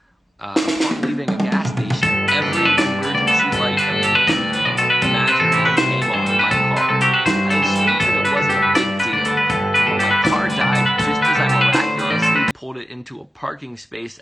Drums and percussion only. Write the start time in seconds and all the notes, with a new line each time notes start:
0.56 snare
0.68 snare
0.80 snare
0.91 high tom
1.03 high tom
1.28 mid tom
1.40 mid tom
1.52 mid tom
1.65 floor tom
1.77 floor tom
1.90 floor tom
2.03 kick, closed hi-hat
2.28 closed hi-hat
2.53 closed hi-hat
2.78 snare, closed hi-hat
3.03 closed hi-hat
3.27 closed hi-hat
3.52 kick, closed hi-hat
3.78 closed hi-hat
4.03 closed hi-hat
4.28 kick, snare, closed hi-hat
4.53 closed hi-hat
4.77 closed hi-hat
5.02 kick, closed hi-hat
5.27 closed hi-hat
5.52 closed hi-hat
5.77 snare, closed hi-hat
6.02 closed hi-hat
6.26 closed hi-hat
6.51 kick, closed hi-hat
6.76 closed hi-hat
7.01 closed hi-hat
7.26 kick, snare, closed hi-hat
7.50 closed hi-hat
7.75 closed hi-hat
8.00 kick, closed hi-hat
8.25 closed hi-hat
8.50 closed hi-hat
8.75 snare, closed hi-hat
8.99 closed hi-hat
9.25 closed hi-hat
9.50 kick, closed hi-hat
9.75 closed hi-hat
10.00 closed hi-hat
10.25 kick, snare, closed hi-hat
10.50 closed hi-hat
10.75 closed hi-hat
10.99 kick, closed hi-hat
11.25 closed hi-hat
11.49 closed hi-hat
11.73 snare, closed hi-hat
11.99 closed hi-hat
12.23 closed hi-hat